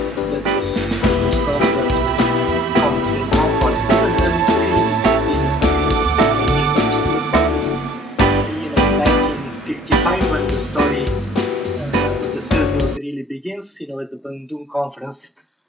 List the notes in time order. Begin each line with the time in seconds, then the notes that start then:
0.04 muted upright bass stroke
0.17 G1 D4 G4 B4, closed hi-hat
0.45 D4 G4 B4, snare
0.62 F#1
0.76 F#1, snare
0.91 snare
1.03 E1 B3 E4 G4 B4 E5 B5, kick, snare, crash
1.33 kick, closed hi-hat
1.47 E1
1.60 B3 E4 G4 B4, snare, closed hi-hat
1.90 B1, kick, closed hi-hat
2.18 B1 B3 E4 G4 B4, snare, closed hi-hat
2.47 E2, closed hi-hat
2.75 E1 B3 E4 G4 B4, snare, closed hi-hat
3.04 G1, snare, closed hi-hat
3.31 A1 C#4 E4 G4 A4 C#5 A5, kick, snare, closed hi-hat
3.61 kick, closed hi-hat
3.76 A1
3.89 C#4 E4 G4 A4 C#5 E5, snare, closed hi-hat
4.18 E2, kick, closed hi-hat
4.47 E2 C#4 E4 G4 A4, snare, closed hi-hat
4.76 A2, closed hi-hat
5.04 A1 C#4 E4 G4 A4 C#5 E5, snare, closed hi-hat
5.33 C#2, snare, closed hi-hat
5.61 D2 D4 E4 F#4 A4 F#5 D6, kick, snare, closed hi-hat
5.90 kick, closed hi-hat
6.05 D2
6.18 A1 D4 E4 F#4 A4 E5, snare, closed hi-hat
6.48 D3, kick, closed hi-hat
6.76 A1 D4 E4 F#4 A4, snare, closed hi-hat
7.05 D3, closed hi-hat
7.33 D2 D4 E4 F#4 A4 E5, snare, closed hi-hat
7.62 F#1, closed hi-hat
8.19 G1 B3 D4 G4 B4 D5 B5, kick, snare, crash
8.77 G1 B3 D4 G4 B4 D5 B5, kick, snare
9.05 G1 B3 D4 G4 B4 D5 B5, kick, snare
9.91 G1 B3 D4 G4 B4 D5 B5, kick, snare, crash
10.20 G1 F#4 G4 B4, kick, snare, crash
10.49 kick, closed hi-hat
10.63 G1
10.77 D2 D4 F#4 G4 B4, snare, closed hi-hat
11.07 G2, kick, closed hi-hat
11.36 F#4 G4 B4, snare, closed hi-hat
11.64 F#2, closed hi-hat
11.78 C#2
11.93 F#1 D4 F#4 G4 B4, snare, closed hi-hat
12.21 E1, closed hi-hat
12.51 F#1 D4 F#4 C#5, kick, snare, closed hi-hat
12.80 kick, closed hi-hat
12.94 F#1